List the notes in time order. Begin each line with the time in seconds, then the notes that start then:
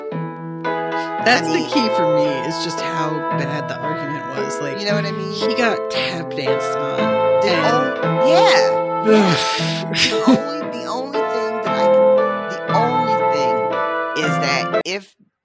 0.11 E2 E3, darbuka dum
0.39 darbuka tek
0.64 B3 E4 G#4 B4, darbuka tek
0.92 G#4 B4
1.18 B1 B2, darbuka tek
1.71 E4 A4 C5, darbuka tek
2.25 E2 E3 E4 A4, darbuka tek
2.77 B3 E4 B4
3.04 darbuka tek
3.31 B1 B2, darbuka dum
3.83 B3 E4 B4, darbuka tek
4.10 darbuka tek
4.36 B3 E4 G#4, darbuka tek
4.63 darbuka tek
4.89 A1 A3, darbuka dum
5.16 darbuka tek
5.41 E4 A4 C5, darbuka tek
5.94 E2 C3, darbuka tek
6.45 F4 A4 C5 E5, darbuka tek
6.98 A1 A3 A4 C5, darbuka tek
7.50 C4 E4 A4 B4 D5, darbuka tek
7.96 B4 D5
8.03 E2 E3 A4 C5, darbuka dum
8.55 E4 A4 C5, darbuka tek
9.07 E4 A4 C5, darbuka tek
9.58 E1 E3, darbuka dum
9.84 darbuka tek
10.10 E4 A4 B4, darbuka tek
10.61 B1 B2, darbuka tek
11.13 F4 A4 E5, darbuka tek
11.64 E1 E3 A4 C5, darbuka tek
12.16 E4 A4 B4 D5, darbuka tek
12.68 B1 B2 A4 C5, darbuka dum
13.19 E4 A4, darbuka tek
13.70 E4 A4 B4 D5, darbuka tek
14.22 F1 F3 D5 F5, darbuka dum
14.48 darbuka tek
14.72 D4 F4 A4 C5 E5, darbuka tek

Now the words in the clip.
That's the mean- key for me. Is just how bad the argument was. Like you know what I mean? he got tap danced on. The and on- yeah, yeah. the only the only thing that I can the only thing is that if